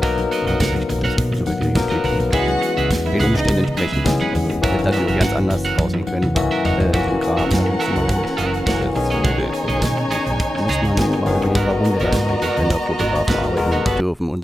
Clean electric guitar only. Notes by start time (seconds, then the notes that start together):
0.02 F#4 A#4 D#5
0.31 F#4 A#4 D#5
0.47 F#4 A#4 D#5
0.60 F#4 A#4 F#5
0.75 muted clean electric guitar stroke
0.89 muted clean electric guitar stroke
1.04 F#4 A#4 F#5
1.18 muted clean electric guitar stroke
1.33 muted clean electric guitar stroke
1.61 muted clean electric guitar stroke
1.75 muted clean electric guitar stroke
1.90 F#4 A#4 D#5
2.04 F#4 A#4 F#5
2.19 muted clean electric guitar stroke
2.32 G#4 B4 E5
2.48 muted clean electric guitar stroke
2.62 muted clean electric guitar stroke
2.77 G#4 B4 E5
2.90 muted clean electric guitar stroke
3.06 muted clean electric guitar stroke
3.20 G#4 B4 F#5
3.35 muted clean electric guitar stroke
3.49 muted clean electric guitar stroke
3.64 muted clean electric guitar stroke
3.77 G#4 B4 E5
3.92 G#4 B4 E5
4.06 muted clean electric guitar stroke
4.21 G#4 B4 F#5
4.35 muted clean electric guitar stroke
4.50 muted clean electric guitar stroke
4.63 F#4 A#4 E5
4.92 F#4 A#4 E5
5.07 F#4 A#4 E5
5.21 F#4 A#4 F#5
5.36 muted clean electric guitar stroke
5.50 muted clean electric guitar stroke
5.65 F#4 A#4 F#5
5.78 muted clean electric guitar stroke
5.94 muted clean electric guitar stroke
6.22 muted clean electric guitar stroke
6.36 muted clean electric guitar stroke
6.51 F#4 A#4 E5
6.65 F#4 A#4 F#5
6.80 muted clean electric guitar stroke
6.93 F#4 A#4 E5
7.09 muted clean electric guitar stroke
7.22 muted clean electric guitar stroke
7.37 F#4 A#4 E5
7.51 muted clean electric guitar stroke
7.66 muted clean electric guitar stroke
7.80 F#4 A#4 E5
7.96 muted clean electric guitar stroke
8.09 muted clean electric guitar stroke
8.24 muted clean electric guitar stroke
8.37 F#4 A#4 E5
8.53 muted clean electric guitar stroke
8.66 F#4 A#4 F#5
8.82 muted clean electric guitar stroke
8.96 muted clean electric guitar stroke
9.10 G#4 C#5 D#5
9.24 G#4 C#5 F#5
9.39 muted clean electric guitar stroke
9.53 muted clean electric guitar stroke
9.68 G#4 C#5 D#5
9.82 muted clean electric guitar stroke
9.97 muted clean electric guitar stroke
10.11 G#4 C#5 D#5
10.26 muted clean electric guitar stroke
10.40 muted clean electric guitar stroke
10.55 muted clean electric guitar stroke
10.69 G#4 C#5 D#5
10.85 muted clean electric guitar stroke
10.98 muted clean electric guitar stroke
11.13 muted clean electric guitar stroke
11.42 muted clean electric guitar stroke
11.56 B3 F#4 A#4
11.72 muted clean electric guitar stroke
11.85 muted clean electric guitar stroke
12.01 B3 F#4 A#4
12.14 muted clean electric guitar stroke
12.29 muted clean electric guitar stroke
12.42 B3 F#4 A#4
12.58 muted clean electric guitar stroke
12.71 muted clean electric guitar stroke
12.86 muted clean electric guitar stroke
12.99 B3 F#4 A#4
13.15 muted clean electric guitar stroke
13.28 B3 F#4 B4
13.44 muted clean electric guitar stroke
13.57 muted clean electric guitar stroke
13.72 B3 F#4 A#4
13.85 B3 F#4 B4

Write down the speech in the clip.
mal berichtet, dass es ihm soweit wieder gut geht und den Umständen entsprechend gut geht. Also hätte Ja. natürlich auch ganz anders aussehen können, äh, so einen Graben dahin zu machen. Ja, so zwei Meter jetzt runter ungefähr. Muss man mal überlegen, warum der da ist eigentlich, wenn da Fotografen arbeiten dürfen und